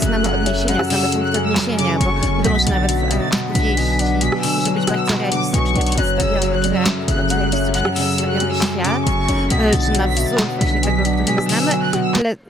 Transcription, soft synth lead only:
0, 0, Header, 1, 2, 480
1, 0, Start_track
1, 0, Key_signature, 3, "minor"
1, 0, Tempo, 441176
1, 741, Time_signature, 4, 2, 24, 8
1, 13292, End_track
2, 0, Start_track
2, 0, Title_t, "Soft synth lead"
2, 0, Program_c, 0, 80
2, 0, Note_on_c, 0, 76, 91
2, 232, Note_off_c, 0, 76, 0
2, 262, Note_on_c, 0, 78, 97
2, 490, Note_off_c, 0, 78, 0
2, 497, Note_on_c, 0, 76, 89
2, 727, Note_off_c, 0, 76, 0
2, 741, Note_on_c, 0, 78, 97
2, 1418, Note_off_c, 0, 78, 0
2, 1464, Note_on_c, 0, 80, 94
2, 2619, Note_off_c, 0, 80, 0
2, 2661, Note_on_c, 0, 78, 107
2, 3338, Note_off_c, 0, 78, 0
2, 3379, Note_on_c, 0, 76, 90
2, 3608, Note_off_c, 0, 76, 0
2, 3620, Note_on_c, 0, 78, 90
2, 4072, Note_off_c, 0, 78, 0
2, 4098, Note_on_c, 0, 80, 85
2, 4327, Note_off_c, 0, 80, 0
2, 4342, Note_on_c, 0, 78, 86
2, 4570, Note_off_c, 0, 78, 0
2, 4584, Note_on_c, 0, 80, 120
2, 5259, Note_off_c, 0, 80, 0
2, 5304, Note_on_c, 0, 78, 88
2, 5980, Note_off_c, 0, 78, 0
2, 6022, Note_on_c, 0, 80, 97
2, 6249, Note_off_c, 0, 80, 0
2, 6266, Note_on_c, 0, 78, 93
2, 6492, Note_off_c, 0, 78, 0
2, 6501, Note_on_c, 0, 73, 110
2, 7178, Note_off_c, 0, 73, 0
2, 7221, Note_on_c, 0, 74, 94
2, 7449, Note_off_c, 0, 74, 0
2, 7463, Note_on_c, 0, 76, 90
2, 7913, Note_off_c, 0, 76, 0
2, 7944, Note_on_c, 0, 78, 100
2, 8171, Note_off_c, 0, 78, 0
2, 8181, Note_on_c, 0, 76, 82
2, 8409, Note_off_c, 0, 76, 0
2, 8422, Note_on_c, 0, 78, 96
2, 9099, Note_off_c, 0, 78, 0
2, 9144, Note_on_c, 0, 80, 94
2, 10299, Note_off_c, 0, 80, 0
2, 10341, Note_on_c, 0, 78, 109
2, 11018, Note_off_c, 0, 78, 0
2, 11061, Note_on_c, 0, 76, 85
2, 11289, Note_off_c, 0, 76, 0
2, 11302, Note_on_c, 0, 78, 92
2, 11753, Note_off_c, 0, 78, 0
2, 11780, Note_on_c, 0, 80, 85
2, 12009, Note_off_c, 0, 80, 0
2, 12024, Note_on_c, 0, 78, 87
2, 12251, Note_off_c, 0, 78, 0
2, 12268, Note_on_c, 0, 80, 119
2, 12942, Note_off_c, 0, 80, 0
2, 12986, Note_on_c, 0, 78, 89
2, 13292, Note_off_c, 0, 78, 0
2, 13292, End_track
0, 0, End_of_file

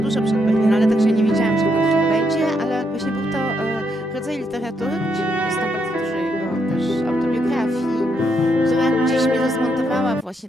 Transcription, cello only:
0, 0, Header, 1, 2, 480
1, 0, Start_track
1, 0, Key_signature, 1, "major"
1, 0, Tempo, 562852
1, 1097, Time_signature, 3, 2, 24, 8
1, 2056, Tempo, 593472
1, 4456, Tempo, 559180
1, 7336, Tempo, 595238
1, 8526, End_track
2, 0, Start_track
2, 0, Title_t, "Cello"
2, 0, Program_c, 0, 42
2, 0, Note_on_c, 0, 57, 126
2, 1100, Note_on_c, 0, 64, 127
2, 1113, Note_off_c, 0, 57, 0
2, 2058, Note_on_c, 0, 62, 97
2, 2070, Note_off_c, 0, 64, 0
2, 2539, Note_off_c, 0, 62, 0
2, 2544, Note_on_c, 0, 67, 100
2, 3485, Note_off_c, 0, 67, 0
2, 3981, Note_on_c, 0, 66, 110
2, 4939, Note_on_c, 0, 64, 91
2, 4952, Note_off_c, 0, 66, 0
2, 5411, Note_off_c, 0, 64, 0
2, 5416, Note_on_c, 0, 59, 116
2, 6829, Note_off_c, 0, 59, 0
2, 6851, Note_on_c, 0, 60, 127
2, 8257, Note_off_c, 0, 60, 0
2, 8272, Note_on_c, 0, 62, 117
2, 8526, Note_off_c, 0, 62, 0
2, 8526, End_track
0, 0, End_of_file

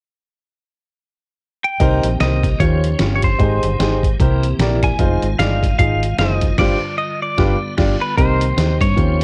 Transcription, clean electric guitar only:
0, 0, Header, 1, 2, 480
1, 0, Start_track
1, 0, Key_signature, -3, "minor"
1, 0, Tempo, 398142
1, 252, Time_signature, 4, 2, 24, 8
1, 11139, End_track
2, 0, Start_track
2, 0, Title_t, "Clean electric guitar"
2, 0, Program_c, 0, 27
2, 1982, Note_on_c, 0, 79, 104
2, 2654, Note_off_c, 0, 79, 0
2, 2659, Note_on_c, 0, 75, 80
2, 3134, Note_on_c, 0, 73, 82
2, 3151, Note_off_c, 0, 75, 0
2, 3790, Note_off_c, 0, 73, 0
2, 3805, Note_on_c, 0, 73, 55
2, 3903, Note_off_c, 0, 73, 0
2, 3908, Note_on_c, 0, 72, 73
2, 4817, Note_off_c, 0, 72, 0
2, 5834, Note_on_c, 0, 80, 102
2, 6493, Note_off_c, 0, 80, 0
2, 6498, Note_on_c, 0, 77, 88
2, 6943, Note_off_c, 0, 77, 0
2, 6976, Note_on_c, 0, 77, 91
2, 7457, Note_off_c, 0, 77, 0
2, 7462, Note_on_c, 0, 75, 80
2, 7938, Note_off_c, 0, 75, 0
2, 7943, Note_on_c, 0, 74, 80
2, 8409, Note_off_c, 0, 74, 0
2, 8414, Note_on_c, 0, 75, 81
2, 8705, Note_off_c, 0, 75, 0
2, 8709, Note_on_c, 0, 74, 71
2, 9332, Note_off_c, 0, 74, 0
2, 9662, Note_on_c, 0, 71, 68
2, 9851, Note_off_c, 0, 71, 0
2, 9856, Note_on_c, 0, 72, 79
2, 10573, Note_off_c, 0, 72, 0
2, 10625, Note_on_c, 0, 73, 88
2, 11139, Note_off_c, 0, 73, 0
2, 11139, End_track
0, 0, End_of_file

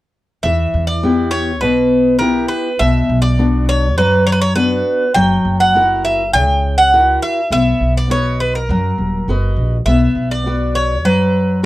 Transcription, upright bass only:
0, 0, Header, 1, 2, 480
1, 0, Start_track
1, 0, Tempo, 589391
1, 362, Time_signature, 4, 2, 24, 8
1, 9489, End_track
2, 0, Start_track
2, 0, Title_t, "Upright bass"
2, 0, Program_c, 0, 32
2, 359, Note_on_c, 0, 40, 91
2, 528, Note_off_c, 0, 40, 0
2, 602, Note_on_c, 0, 40, 82
2, 1318, Note_off_c, 0, 40, 0
2, 1318, Note_on_c, 0, 35, 79
2, 1990, Note_off_c, 0, 35, 0
2, 2279, Note_on_c, 0, 35, 90
2, 2447, Note_off_c, 0, 35, 0
2, 2517, Note_on_c, 0, 35, 85
2, 3243, Note_off_c, 0, 35, 0
2, 3243, Note_on_c, 0, 42, 82
2, 3913, Note_off_c, 0, 42, 0
2, 4198, Note_on_c, 0, 30, 82
2, 4366, Note_off_c, 0, 30, 0
2, 4437, Note_on_c, 0, 30, 79
2, 5157, Note_on_c, 0, 37, 77
2, 5169, Note_off_c, 0, 30, 0
2, 5829, Note_off_c, 0, 37, 0
2, 6114, Note_on_c, 0, 35, 75
2, 6283, Note_off_c, 0, 35, 0
2, 6358, Note_on_c, 0, 35, 71
2, 7077, Note_on_c, 0, 42, 92
2, 7089, Note_off_c, 0, 35, 0
2, 7246, Note_off_c, 0, 42, 0
2, 7314, Note_on_c, 0, 27, 72
2, 7532, Note_off_c, 0, 27, 0
2, 7556, Note_on_c, 0, 30, 75
2, 7773, Note_off_c, 0, 30, 0
2, 7791, Note_on_c, 0, 34, 79
2, 8010, Note_off_c, 0, 34, 0
2, 8029, Note_on_c, 0, 35, 84
2, 8200, Note_off_c, 0, 35, 0
2, 8266, Note_on_c, 0, 35, 76
2, 8994, Note_off_c, 0, 35, 0
2, 8994, Note_on_c, 0, 42, 78
2, 9489, Note_off_c, 0, 42, 0
2, 9489, End_track
0, 0, End_of_file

